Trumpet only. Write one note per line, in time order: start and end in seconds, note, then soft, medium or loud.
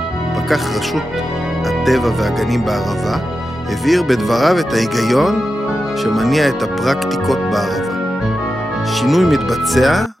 0.11 0.63 F#4 medium
0.61 0.94 G#4 medium
0.95 1.02 A#4 medium
1.11 1.19 B4 medium
1.28 1.60 C#5 medium
1.61 1.93 B4 medium
2.12 2.30 A#4 medium
2.29 2.62 G#4 medium
2.62 3.13 F#4 medium
3.14 3.64 E4 medium
4.16 6.15 G#4 soft
6.19 8.17 A#4 soft
8.22 9.18 A4 soft
9.21 10.06 G#4 medium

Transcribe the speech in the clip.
פקח רשות הטבע והגנים בערבה, הבהיר בדבריו את ההיגיון שמניע את הפרקטיקות בערבה. שינוי מתבצע